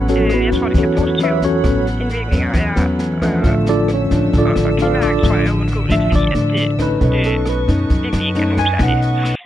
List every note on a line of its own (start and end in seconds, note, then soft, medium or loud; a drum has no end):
0.00 0.49 A1 loud
0.00 0.73 A2 medium
0.00 0.27 F#3 medium
0.00 0.27 B3 medium
0.00 0.27 C#4 medium
0.00 3.15 C#4 medium
0.00 3.16 A4 medium
0.00 6.97 A4 medium
0.00 3.17 B4 medium
0.00 3.40 C#5 medium
0.00 3.18 F#5 medium
0.00 3.40 F#5 medium
0.00 3.40 B5 medium
0.08 0.31 C#4 medium
0.08 0.31 F#4 medium
0.08 0.31 A4 medium
0.08 0.30 C#5 medium
0.08 snare soft
0.29 0.74 E4 soft
0.29 cross-stick medium
0.29 snare soft
0.34 0.74 B3 medium
0.34 0.74 F#4 medium
0.34 0.74 B4 medium
0.52 0.73 E2 medium
0.52 1.16 F#3 medium
0.52 1.16 B3 medium
0.52 1.16 C#4 medium
0.52 kick soft
0.52 snare soft
0.74 0.95 E2 medium
0.74 1.62 E3 medium
0.74 kick medium
0.74 snare soft
0.78 1.19 C#4 medium
0.78 1.19 F#4 medium
0.78 1.19 A4 medium
0.78 1.18 C#5 medium
0.97 1.61 E2 medium
0.97 cross-stick medium
0.97 snare soft
1.19 1.61 F#3 soft
1.19 1.61 B3 medium
1.19 1.61 C#4 medium
1.19 snare soft
1.23 1.44 E4 medium
1.23 1.44 B4 medium
1.23 1.43 C#5 medium
1.23 1.43 E5 medium
1.42 1.85 C#4 medium
1.42 1.85 F#4 medium
1.42 1.85 A4 medium
1.42 1.85 C#5 medium
1.42 kick soft
1.42 snare soft
1.64 2.28 A1 medium
1.64 2.52 A2 medium
1.64 2.09 F#3 medium
1.64 2.09 B3 medium
1.64 2.09 C#4 medium
1.64 kick medium
1.64 cross-stick medium
1.64 snare soft
1.87 snare soft
2.09 snare soft
2.31 2.52 E2 medium
2.31 2.73 F#3 medium
2.31 2.73 B3 medium
2.31 2.73 C#4 medium
2.31 kick soft
2.31 snare soft
2.54 2.75 E2 medium
2.54 3.41 E3 medium
2.54 kick medium
2.54 cross-stick medium
2.54 snare soft
2.76 3.40 E2 medium
2.76 3.17 F#3 medium
2.76 3.17 B3 medium
2.76 3.18 C#4 medium
2.76 2.97 B5 soft
2.76 snare soft
2.99 3.20 G#5 soft
2.99 snare soft
3.21 4.07 F3 medium
3.21 4.08 A3 medium
3.21 3.43 C#4 soft
3.21 4.08 D4 medium
3.21 3.44 A4 soft
3.21 3.44 B4 soft
3.21 3.43 E5 soft
3.21 3.45 F#5 soft
3.21 kick soft
3.21 cross-stick medium
3.21 snare soft
3.41 4.07 A1 medium
3.41 4.31 D3 medium
3.41 6.96 A3 medium
3.41 6.97 F4 medium
3.41 6.99 E6 medium
3.41 kick medium
3.41 snare soft
3.46 6.98 A4 medium
3.46 6.99 E5 medium
3.66 3.89 D4 medium
3.66 3.89 F4 medium
3.66 3.89 A4 medium
3.66 3.89 D5 medium
3.66 snare soft
3.88 cross-stick medium
3.88 snare soft
3.94 4.33 C#4 medium
3.94 4.33 C#5 medium
4.11 4.32 A1 medium
4.11 4.75 F3 medium
4.11 4.75 A3 medium
4.11 4.75 D4 medium
4.11 kick soft
4.11 snare soft
4.33 4.54 A1 medium
4.33 5.20 D3 medium
4.33 kick medium
4.33 snare soft
4.38 4.77 D4 medium
4.38 4.77 F4 medium
4.38 4.77 A4 medium
4.38 4.77 D5 medium
4.56 5.19 A1 medium
4.56 cross-stick medium
4.56 snare soft
4.78 5.19 F3 soft
4.78 5.19 A3 medium
4.78 5.19 D4 medium
4.78 snare soft
4.82 5.02 F4 medium
4.82 5.02 A4 medium
4.82 5.01 D5 medium
4.82 5.02 F5 medium
5.01 5.43 D4 medium
5.01 5.43 F4 medium
5.01 5.44 A4 medium
5.01 5.43 D5 medium
5.01 kick soft
5.01 snare soft
5.22 5.86 A1 loud
5.22 6.10 D3 medium
5.22 5.67 F3 medium
5.22 5.67 A3 medium
5.22 5.67 D4 medium
5.22 kick medium
5.22 cross-stick medium
5.22 snare soft
5.46 snare soft
5.68 snare soft
5.89 6.11 A1 medium
5.89 6.30 F3 medium
5.89 6.31 A3 medium
5.89 6.31 D4 medium
5.89 6.12 E5 medium
5.89 kick soft
5.89 snare soft
6.11 6.33 A1 medium
6.11 6.99 D3 medium
6.11 kick medium
6.11 cross-stick medium
6.11 snare soft
6.15 6.77 D5 medium
6.34 6.97 A1 medium
6.34 6.75 F3 medium
6.34 6.75 A3 medium
6.34 6.76 D4 medium
6.34 snare soft
6.57 snare soft
6.78 7.65 A3 medium
6.78 7.65 C#4 medium
6.78 7.65 D#4 medium
6.78 7.22 B4 medium
6.78 kick soft
6.78 cross-stick medium
6.78 snare soft
6.98 7.64 B1 medium
6.98 7.88 B2 medium
6.98 9.36 C#4 medium
6.98 9.36 A4 soft
6.98 9.36 B4 medium
6.98 9.36 A5 medium
6.98 9.36 C#6 medium
6.98 kick medium
6.98 snare soft
7.02 9.36 B4 soft
7.02 9.36 D#5 medium
7.24 7.47 A4 medium
7.24 snare soft
7.46 7.69 B4 medium
7.46 cross-stick medium
7.46 snare soft
7.68 7.89 F#2 medium
7.68 8.31 A3 medium
7.68 8.32 C#4 medium
7.68 8.32 D#4 medium
7.68 kick soft
7.68 snare soft
7.90 8.11 F#2 medium
7.90 8.78 F#3 medium
7.90 kick medium
7.90 snare soft
8.13 8.76 F#2 medium
8.13 cross-stick medium
8.13 snare soft
8.35 8.64 A3 medium
8.35 8.64 C#4 medium
8.35 8.65 D#4 medium
8.35 snare soft
8.57 8.80 G#5 medium
8.57 kick soft
8.57 snare soft
8.79 9.36 B1 medium
8.79 9.36 B2 medium
8.79 9.36 A3 medium
8.79 9.36 C#4 medium
8.79 9.36 D#4 medium
8.79 9.36 F#5 medium
8.79 kick medium
8.79 cross-stick medium
8.79 snare soft
9.02 snare soft
9.25 snare soft